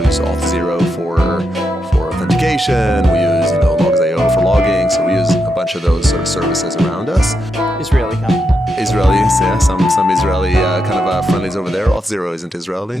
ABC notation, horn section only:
X:1
M:4/4
L:1/16
Q:"Swing 16ths" 1/4=80
K:D
V:1 name="Horn section"
z6 [E,=CE] z [E,CE]3 z4 z | z6 [A,B,D] z [A,B,D]3 z4 z | z6 [D,^A,D] z [E,A,E]3 z4 z | z6 [A,CE] z [^B,^DF]3 z4 z |]